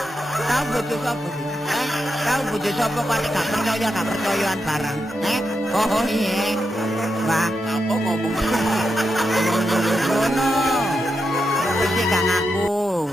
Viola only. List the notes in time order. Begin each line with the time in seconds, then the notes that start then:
0.51 D4
1.36 D4
2.19 D4
3.03 D4
3.46 C#4
3.88 C#4
4.70 C#4
5.12 D4
5.52 D4
6.34 D4
6.75 E4
7.16 E4
7.97 E4
8.76 E4
9.59 E4
10.38 E4
11.21 E4
11.64 F#4
12.04 F#4